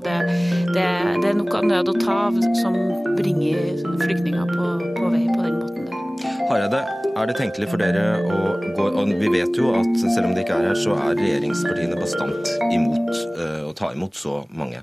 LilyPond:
<<
  \new Staff \with { instrumentName = "Kalimba" } { \time 12/8 \key f \major \tempo 4. = 126 << { r8 bes'4 c''4. f'8 a'4 d''4. | r8 e''4 f''4. d'8 f'4 bes'4. | r8 bes'4 c''4. bes'8 d''4 g''4. | r8 a''4 g''8 f''4 e''8 g''4 e''4. |
r8 d''4 c''8 bes'4 a'8 c''4 a'4. | r8 g''4 f''8 e''4 f'8 a'4 f'4. | r8 d''4 c''8 bes'4 d''8 f''4 d''4. | } \\ { f4 r8 f4 a'4 r8 c'4 f'4 | bes4 r8 bes4 d''8 r4 d4 d'4 | f4 r8 f4 a'8 r4 bes4 bes'4 | c'4 r8 c'4 e''4 r8 g'4 c''4 |
f4 r8 f4 a'4 r8 c'4 f'4 | bes4 r8 bes4 d''8 r4 d4 d'4 | f4 r8 f4 a'8 r4 bes4 bes'4 | } >> }
  \new Staff \with { instrumentName = "Marimba" } { \time 12/8 \key f \major << { d''4 r8 g'4 f'8 d''4. g'4. | g'4 r8 c''4 bes'8 g''4 r2 | e'4 r8 g'4 f'8 d''4 r8 c''4. | c''4 r8 e''4 c''8 a''4. f''4. |
e''4 r8 a'4 f'8 d''4. bes'4. | a'4 r8 d''4 bes'8 g''4 r8 g'4. | f'4 r8 a'4 f'8 d''4 r8 e''4. | } \\ { r8 f4 r8 f'4 r8 c'4 r8 c'4 | r8 bes4 r8 bes'4 r8 d4 r8 a'4 | r8 f4 r8 f'4 r8 bes4 r8 f'4 | r8 c'4 r8 c''4 r8 g'4 r8 g'4 |
r8 f4 r8 f'4 r8 c'4 r8 c'4 | r8 bes4 r8 bes'4 r8 d4 r8 a4 | r8 f4 r8 f'4 r8 bes4 r8 f'4 | } >> }
>>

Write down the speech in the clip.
Det, det, det er nok av nød å ta av som bringer flyktninger på, på vei på den måten der. Hareide, er det tenkelig for dere å gå og Vi vet jo at selv om det ikke er her, så er regjeringspartiene bastant imot uh, å ta imot så mange.